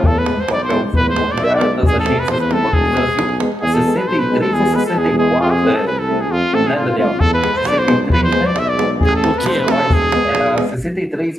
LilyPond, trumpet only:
\new Staff \with { instrumentName = "Trumpet" } { \time 2/4 \tempo 4 = 134 a'16 b'8 c''16 d''16 c''8 r16 | b'16 c''8 d''16 e''16 d''8 r16 | gis'16 a'8 b'16 c''16 b'16 a'8 | gis'4. r8 |
gis'16 a'8 b'16 c''16 b'8 a'16 | gis'8 b'16 a'16 gis'8 gis'8 | f'16 gis'8 a'16 b'16 a'8 gis'16 | f'8 a'16 gis'16 f'8 f'8 |
a'16 b'8 c''16 d''16 c''8 r16 | b'16 c''8 d''16 e''16 d''8 r16 | gis'16 a'8 b'16 c''16 b'16 a'8 | gis'4. r8 | }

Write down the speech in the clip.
um papel um fundo imobiliário das agências do Banco do Brasil, a 63 ou 64, é, né, Daniel? 63, né? O que? É, as 63